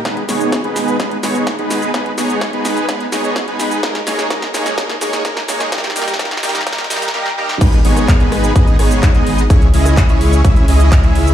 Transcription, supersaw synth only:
\new Staff \with { instrumentName = "Supersaw synth" } { \time 4/4 \key gis \minor \tempo 4 = 127 <gis b dis' gis' b'>16 r16 <gis b dis' gis' cis''>8. <gis b dis' gis' b'>8. <gis b dis' gis' b'>16 r16 <gis b dis' gis' cis''>8. <gis b dis' gis' b'>8. | <gis b dis' gis' b'>16 r16 <gis b dis' gis' cis''>8. <gis b dis' gis' b'>8. <gis b dis' gis' b'>16 r16 <gis b dis' gis' cis''>8. <gis b dis' gis' b'>8. | <gis ais dis' gis' ais'>16 r16 <gis ais dis' gis' cis''>8 <gis ais dis' gis' ais'>16 r16 <gis ais dis' gis' cis''>8 <gis ais dis' gis' ais'>16 r16 <gis ais dis' gis' cis''>8 <gis ais dis' gis' ais'>16 r16 <gis ais dis' gis' cis''>8 | <g ais dis' g' ais'>16 r16 <g ais dis' g' ais'>16 r16 <g ais dis' g' ais'>16 r16 <g ais dis' g' ais'>16 r16 <g ais dis' g' ais'>16 r16 <g ais dis' g' ais'>16 r16 <g ais dis' g' ais'>16 r16 <g ais dis' g' ais'>16 r16 |
<gis b dis' gis' b'>16 r16 <gis b dis' gis' cis''>8. <gis b dis' gis' b'>8. <gis b dis' gis' dis''>8 <gis b dis' gis' cis''>8. <gis b dis' gis' dis''>8 r16 | <gis cis' e' gis' cis''>16 r16 <gis cis' e' gis' dis''>8. <gis cis' e' gis' cis''>8. <gis cis' e' gis' e''>8 <gis cis' e' gis' dis''>8. <gis cis' e' gis' e''>8 r16 | }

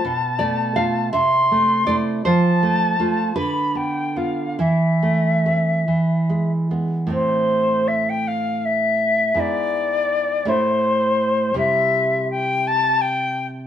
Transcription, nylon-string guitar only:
\new Staff \with { instrumentName = "Nylon-string guitar" } { \time 6/8 \key a \minor \tempo 4. = 54 << { r8 d''8 f''8 e''4 d''8 | c''4. b'4. | e'2~ e'8 r8 | <a, a c'>2. |
<gis, b e'>4. <a, a e'>4. | <c g e'>2. | } \\ { b,8 a8 <a f'>8 c8 a8 <a e'>8 | f8 a8 <a f'>8 d8 b8 <b f'>8 | e8 a8 <a c'>8 e8 gis8 <gis b>8 | r2. |
r2. | r2. | } >> }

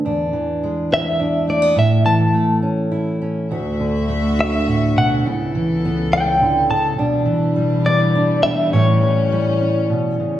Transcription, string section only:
\new Staff \with { instrumentName = "String section" } { \clef bass \time 3/4 \key a \mixolydian \tempo 4 = 104 << { r2. | r2. | <d, e''>2. | <cis, a'>2. |
<b, d'>2. | <a, cis'>2. | } \\ { r2. | r2. | <d fis'>2. | <cis b>2. |
<e g>2.~ | <e g>2. | } >> }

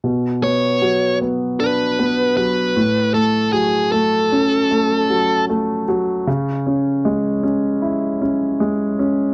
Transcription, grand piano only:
\new Staff \with { instrumentName = "Grand piano" } { \time 4/4 \key fis \minor \tempo 4 = 77 b,8 b8 fis8 b8 d'8 b8 fis8 a,8 | a8 fis8 a8 cis'8 a8 fis8 a8 fis8 | cis8 cis'8 gis8 cis'8 e'8 cis'8 gis8 cis'8 | }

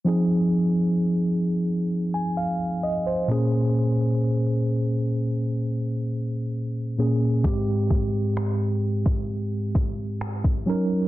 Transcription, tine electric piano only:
\new Staff \with { instrumentName = "Tine electric piano" } { \time 4/4 \key f \minor \tempo 4 = 65 << { r2 r16 aes''16 f''8 ees''16 c''8 r16 | r1 | r1 | } \\ { <f c' ees' aes'>2.~ <f c' ees' aes'>8 <bes, bes des' aes'>8~ | <bes, bes des' aes'>2.~ <bes, bes des' aes'>8 <bes, bes des' aes'>8 | <aes, aes c' g'>2.~ <aes, aes c' g'>8 <ges des' ees' bes'>8 | } >> }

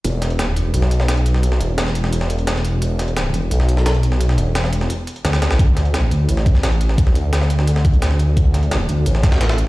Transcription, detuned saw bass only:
\new Staff \with { instrumentName = "Detuned saw bass" } { \clef bass \time 4/4 \key d \dorian \tempo 4 = 173 e,,4. e,,8 b,,2~ | b,,8 e,,4. e,,2 | e,,4. e,,8 b,,2~ | b,,8 e,,4. r4 d,4 |
d,4. d,8 a,,2~ | a,,8 d,4. d,2 | d,4. d,8 a,,2 | }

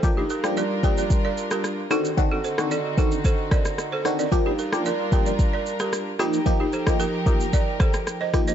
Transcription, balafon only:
\new Staff \with { instrumentName = "Balafon" } { \time 4/4 \key g \minor \tempo 4 = 112 r16 <ees' g'>16 <g' bes'>16 r16 <bes' d''>16 r16 <g' bes'>16 <bes' d''>16 r16 <bes' d''>16 r16 <g' bes'>16 r8 <fis' a'>16 r16 | r16 <fis' a'>16 <a' c''>16 r16 <a' d''>16 r16 <fis' a'>16 r16 <a' c''>16 r16 <bes' d''>16 r8 <a' c''>16 r16 <bes' d''>16 | r16 <ees' g'>16 <g' bes'>16 r16 <bes' d''>16 r16 <g' bes'>16 <bes' d''>16 r16 <bes' d''>16 r16 <g' bes'>16 r8 <ees' g'>16 r16 | r16 <ees' g'>16 <a' c''>16 r16 <g' bes'>16 r16 <g' bes'>16 r16 <bes' d''>16 r16 <a' c''>16 r8 <c'' ees''>16 r16 <c'' ees''>16 | }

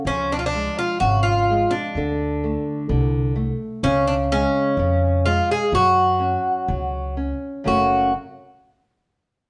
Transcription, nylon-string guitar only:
\new Staff \with { instrumentName = "Nylon-string guitar" } { \clef bass \time 2/4 \key fis \minor \tempo 4 = 63 eis8 gis8 cis8 gis8 | d8 a8 d8 a8 | cis8 gis8 cis8 gis8 | fis8 cis'8 fis8 cis'8 |
<fis, cis fis a cis'>8 r4. | }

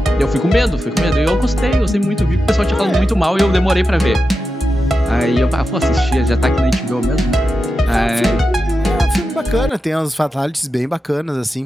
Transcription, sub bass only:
\new Staff \with { instrumentName = "Sub bass" } { \clef bass \time 4/4 \key cis \minor \tempo 4 = 99 gis,,8 r16 fis,,8 r16 gis,,16 r16 gis,,8. fis,,16 r8 b,,8 | cis,8 r16 b,,8 r16 cis,16 r16 cis,8. b,,16 r8 b,,8 | cis,8 r16 b,,8 r16 cis,16 r16 cis,8. b,,16 r8 fis,,8 | gis,,8 r16 fis,,8 r16 gis,,16 r16 gis,,8. fis,,16 r8 fis,,8 | }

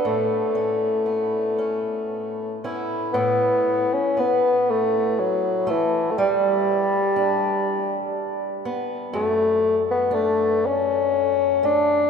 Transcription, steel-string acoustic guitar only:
\new Staff \with { instrumentName = "Steel-string acoustic guitar" } { \time 6/8 \key a \mixolydian \tempo 4. = 40 a,8 cis'8 b8 cis'4 <b cis' e'>8 | a,4 b4. a8 | g4 d'4. b8 | fis,4 d'4. a8 | }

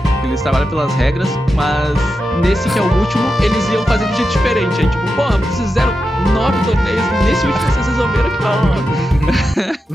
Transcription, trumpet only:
\new Staff \with { instrumentName = "Trumpet" } { \time 4/4 \key bes \major \tempo 4 = 126 r1 | bes'8 d''8 bes'16 c''16 c''8 d''2 | f''16 ees''16 d''8 c''8 bes'8 bes'4. r8 | f'8 a'8 g'16 a'16 a'8 bes'8. c''8. a'8 |
bes'2. r4 | }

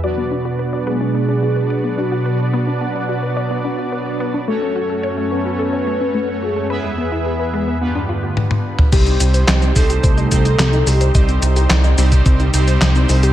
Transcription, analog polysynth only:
\new Staff \with { instrumentName = "Analog polysynth" } { \time 4/4 \key b \dorian \tempo 4 = 108 <b d' fis' b' d''>1~ | <b d' fis' b' d''>1 | <a cis' fis' a' cis''>1 | <b e' gis' b' e''>2 <b d' f' g' b'>2 |
\key c \dorian <g c' ees' g' c''>4. <g c' ees' g' c''>4 <g c' ees' g' c''>4. | <g c' ees' g' c''>4. <g c' ees' g' c''>4 <g c' ees' g' c''>4. | }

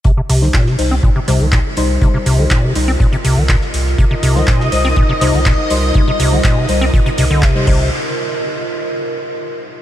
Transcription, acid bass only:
\new Staff \with { instrumentName = "Acid bass" } { \clef bass \time 4/4 \key c \minor \tempo 4 = 122 c16 c16 c16 ees16 bes,16 c16 r16 c'16 bes,16 c16 c16 ees16 bes,16 r8. | c16 c16 c16 ees16 bes,16 c16 r16 c'16 bes,16 c16 c16 ees16 bes,16 r8. | c16 c16 c16 ees16 bes,16 c16 r16 c'16 bes,16 c16 c16 ees16 bes,16 r8. | c16 c16 c16 ees16 bes,16 c16 r16 c'16 bes,16 c16 c16 d16 c8 c8 |
r1 | }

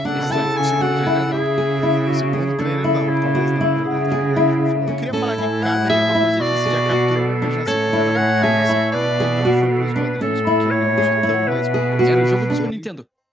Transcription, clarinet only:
\new Staff \with { instrumentName = "Clarinet" } { \time 5/8 \key a \major \tempo 4 = 118 a'2~ a'8 | gis'4. fis'8 gis'8 | a'4 e'4. | gis'2 r8 |
e'2~ e'8 | fis'4. a'4 | cis''2~ cis''8 | b'4 r8 a'8 b'8 |
a'4 cis''4. | b'2~ b'8 | }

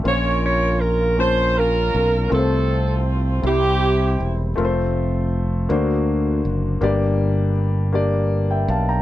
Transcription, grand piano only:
\new Staff \with { instrumentName = "Grand piano" } { \time 6/8 \key f \major \tempo 4. = 53 << { bes,4. r4. | c4. c4. | r4. d4. | g,4. r8. <e'' g''>16 <f'' a''>16 <g'' bes''>16 | } \\ { <bes des' f' c'' des''>4 r8 <bes des' f' a''>4 r8 | <a c' f' bes' c''>4 r8 <g c' e' c''>4 r8 | <a c' f' bes' c''>4 r8 <ais d' fis' c''>4 r8 | <bes d' g' d''>4 r8 <bes d' g' d''>4 r8 | } >> }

